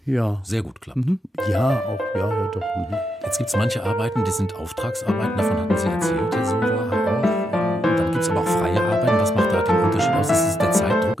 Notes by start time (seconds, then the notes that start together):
1.38 C5
1.55 E5
1.70 D5
2.00 C5
2.15 A#4
2.31 A4
2.61 F5
2.92 E5
3.24 D5
3.54 C5
3.85 A#4
4.16 A4
4.78 C5
5.08 G3
5.23 B3
5.38 A3 D5
5.70 G3 C5
5.86 F3
6.01 E3 B4
6.17 A4
6.32 C4 G4
6.47 A4
6.62 B3 B4
6.92 A3 C5
7.07 D5
7.23 G3 E5
7.53 F3 D5
7.84 E3 C5
8.15 B4
8.30 A4
8.46 F3 A4
8.76 C5
8.92 E5
9.07 A3 D5
9.38 G3 C5
9.54 A#4
9.69 F3 A4
9.84 E3
9.99 C3 F5
10.13 D3
10.29 E3 E5
10.60 F3 D5
10.75 G3
10.90 A3 C5